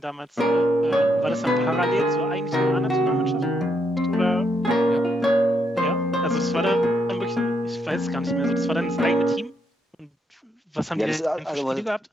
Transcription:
0.37 A#2 A#3 C#4 G#4 A#4
0.91 G#2 C#5
1.28 A#2
1.45 B2 D3 G#3 F4 B4
1.72 G#4
1.83 A#4
1.98 D3 G#4
2.52 C3 D#3 D#4 F#4 A#4
2.90 F#4
3.07 C#3
3.42 D#3
3.61 F2
3.97 C4
4.13 A3
4.65 A#2 A#3 G#4
4.69 C#4 F4 A#4
5.05 F4
5.22 A#3 C#5
5.77 F2 C5
6.13 C5
6.30 A#3
6.57 G#4
6.66 A#4
6.83 A#2 G#4
7.20 G#4
7.37 A#3
7.91 F2
8.27 C#4
8.44 A#3
8.81 G#4
8.98 A#2 A#3 C#4 G#4
9.02 A#4

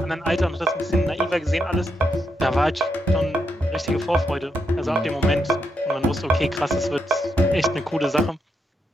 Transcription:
0.13 bombo rim
0.26 bombo rim, cowbell, djembe slap, high conga, djembe bass, low conga
0.38 bombo rim, bombo low, djembe tone
0.53 bombo rim
0.66 bombo rim, cowbell
0.80 djembe slap, djembe tone
0.93 bombo low, cowbell, high conga, djembe bass, low conga
1.06 high conga
1.19 bombo rim, djembe tone
1.32 bombo rim, djembe slap
1.46 bombo low, cowbell
1.61 bombo rim
1.73 djembe slap, djembe tone, djembe bass, low conga
1.87 djembe slap
2.00 bombo rim, bombo low, cowbell, djembe slap
2.13 high conga, djembe tone
2.28 bombo rim
2.40 bombo rim, cowbell, djembe slap, high conga, low conga, djembe bass
2.54 bombo rim, bombo low, djembe tone
2.68 bombo rim
2.81 bombo rim, cowbell
2.94 djembe slap
3.07 bombo rim, bombo low, cowbell, djembe slap, djembe bass, low conga
3.21 high conga
3.35 bombo rim, high conga, djembe tone
3.48 bombo rim, djembe slap
3.61 bombo rim, bombo low, cowbell
3.75 bombo rim, high conga
3.88 djembe tone, low conga, djembe bass
4.02 bombo rim, djembe slap
4.15 bombo rim, bombo low, cowbell
4.28 high conga, djembe tone
4.42 bombo rim, high conga
4.55 bombo rim, djembe slap, low conga, djembe bass
4.68 bombo rim, bombo low, high conga, djembe tone
4.83 bombo rim
4.96 bombo rim, cowbell
5.09 djembe slap, djembe tone
5.23 bombo rim, bombo low, cowbell, djembe slap, djembe bass, low conga
5.37 high conga
5.49 bombo rim, djembe tone
5.63 djembe slap
5.77 cowbell
5.90 bombo rim, djembe slap
6.03 djembe tone, high conga, djembe bass, low conga
6.17 djembe slap, high conga
6.30 bombo rim, bombo low, cowbell, high conga
6.44 bombo rim, djembe tone, high conga
6.57 djembe slap, high conga
6.71 bombo rim, cowbell, high conga, djembe bass, low conga
6.84 djembe tone
6.98 djembe slap
7.11 bombo rim, cowbell
7.24 djembe tone
7.37 bombo rim, bombo low, cowbell, djembe slap, djembe bass, low conga
7.51 high conga
7.64 bombo rim, djembe tone
7.78 djembe slap
7.91 cowbell
8.04 bombo rim, djembe slap
8.18 djembe tone, high conga, djembe bass, low conga

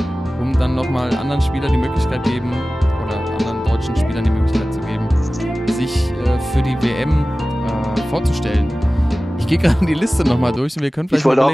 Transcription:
Already playing: F2 C3 F3 A#3 D4 G4 C5 G5 D6
0.00 G4
0.24 E1 F3 A#3 D4 G4, open hi-hat
0.40 A#3 D4 G4
0.53 F1 F3 G3 C4 E4 G4 A4 A5 E6, kick, closed hi-hat
0.82 F4, closed hi-hat
0.97 C4 E4 A4, closed hi-hat
1.10 F3 G3 C4 E4 G4 A4, snare, closed hi-hat
1.26 C4 E4 A4
1.39 E1, kick, closed hi-hat
1.62 A#4
1.67 F1 A4, kick, closed hi-hat
1.83 C4 E4 A4, closed hi-hat
1.95 A1 G3 C4 E4 A4, kick, closed hi-hat
2.10 C4 E4 A4
2.24 G1 F3 G3 C4 E4 A4 A#4, snare, closed hi-hat
2.52 E1 G3 C4 E4 A4 C5, open hi-hat
2.67 C4 E4 A4
2.80 F1 F3 G3 C4 E4 A4, kick, closed hi-hat
3.08 A4, closed hi-hat
3.24 C4 E4 A4, closed hi-hat
3.38 F3 G3 C4 E4 A4, snare, closed hi-hat
3.66 F1 G4, kick, closed hi-hat
3.96 A1 E4, kick, closed hi-hat
4.11 C4 E4 A4, closed hi-hat
4.24 F1 G3 C4 E4 A4, kick, closed hi-hat
4.40 kick
4.52 C2 F3 G3 C4 E4 A4, snare, closed hi-hat
4.81 A1 G3 C4 E4 A4, open hi-hat
4.97 C4 E4 A4
5.10 A#1 A#2 D3 A3 C4 F4 C5 A5 A#5 D6, kick, closed hi-hat
5.40 F4, closed hi-hat
5.54 A3 C4 F4, closed hi-hat
5.67 A#2 D3 A3 C4 F4, snare, closed hi-hat
5.83 A3 C4 F4
5.95 G1, kick, closed hi-hat
6.25 A1 G4, kick, closed hi-hat
6.40 A3 C4 F4, closed hi-hat
6.53 C2 D3 A3 C4 F4, kick, closed hi-hat
6.69 A3 C4 F4
6.81 A#1 A#2 D3 A3 C4 F4 A4, snare, closed hi-hat
7.09 C2 C3 F3 A#3 D4 F5 A#5 D6, kick, open hi-hat
7.25 F3 A#3 D4
7.38 C2 C3 F3 A#3 D4 A#4, closed hi-hat
7.68 closed hi-hat
7.83 F3 A#3 D4, closed hi-hat
7.96 C3 F3 A#3 D4 F4, snare, closed hi-hat
8.12 F3 A#3 D4
8.24 C2, kick, closed hi-hat
8.54 D2, kick, snare, closed hi-hat
8.68 F3 A#3 D4, closed hi-hat
8.81 A#1 C3 F3 A#3 D4, kick, closed hi-hat
8.98 kick
9.10 F2 C3 F3 A#3 D4, snare, closed hi-hat
9.38 E1 C3 F3 A#3 D4, mid tom, open hi-hat
9.54 F3 A#3 D4, floor tom
9.67 F1 F3 G3 C4 E4 A4, kick, closed hi-hat
9.95 G3 C4 E4 A4, closed hi-hat
10.12 F1, kick
10.24 F2 F3 G3 C4 E4 A4, snare, closed hi-hat
10.53 G3

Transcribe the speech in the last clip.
um dann nochmal anderen Spielern die Möglichkeit geben, oder anderen deutschen Spielern die Möglichkeit zu geben, sich äh, für die WM äh, vorzustellen. Ich gehe gerade die Liste nochmal durch und wir können vielleicht Ich wollte mal auch